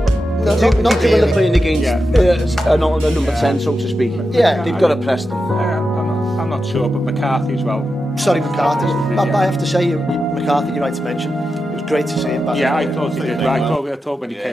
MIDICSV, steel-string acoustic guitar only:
0, 0, Header, 1, 2, 480
1, 0, Start_track
1, 0, Tempo, 833333
1, 43, Time_signature, 4, 2, 24, 8
1, 7922, End_track
2, 0, Start_track
2, 0, Title_t, "Steel-string acoustic guitar"
2, 0, Program_c, 0, 25
2, 3053, Note_on_c, 0, 70, 68
2, 3056, Note_on_c, 0, 61, 61
2, 3158, Note_off_c, 0, 70, 0
2, 3159, Note_off_c, 0, 61, 0
2, 3163, Note_on_c, 0, 71, 75
2, 3167, Note_on_c, 0, 63, 65
2, 3286, Note_off_c, 0, 71, 0
2, 3288, Note_off_c, 0, 63, 0
2, 3294, Note_on_c, 0, 68, 69
2, 3297, Note_on_c, 0, 59, 64
2, 3860, Note_off_c, 0, 68, 0
2, 3862, Note_off_c, 0, 59, 0
2, 4733, Note_on_c, 0, 65, 66
2, 4736, Note_on_c, 0, 56, 62
2, 4838, Note_off_c, 0, 65, 0
2, 4839, Note_off_c, 0, 56, 0
2, 4842, Note_on_c, 0, 68, 75
2, 4846, Note_on_c, 0, 59, 61
2, 4966, Note_off_c, 0, 68, 0
2, 4967, Note_off_c, 0, 59, 0
2, 4973, Note_on_c, 0, 70, 81
2, 4976, Note_on_c, 0, 61, 67
2, 5078, Note_off_c, 0, 70, 0
2, 5079, Note_off_c, 0, 61, 0
2, 5082, Note_on_c, 0, 71, 75
2, 5086, Note_on_c, 0, 63, 66
2, 5206, Note_off_c, 0, 71, 0
2, 5207, Note_off_c, 0, 63, 0
2, 5212, Note_on_c, 0, 75, 73
2, 5780, Note_off_c, 0, 75, 0
2, 7922, End_track
0, 0, End_of_file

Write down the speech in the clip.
No, not, not, not really. when they're playing against yeah. uh, not a number yeah. ten, so to speak. Yeah, they've got to press them. I, I'm, not, I'm not sure, but McCarthy as well. Sorry, McCarthy. Yeah. I, I have to say, you, you, McCarthy, you're right to mention. It was great to see him back. Yeah, I thought he did. Well. I thought, I thought when he yeah.